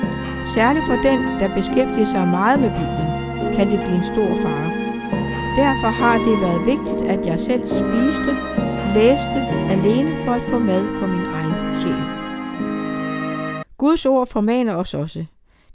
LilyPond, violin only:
\new Staff \with { instrumentName = "Violin" } { \time 3/4 \key des \lydian \tempo 4 = 69 bes''4. f''8 g''4 | \key aes \major f''4. aes''4. | bes''4 des'''8 r4. | ees''4 f''4 bes'4 |
bes'4 aes'4 ees''4 | }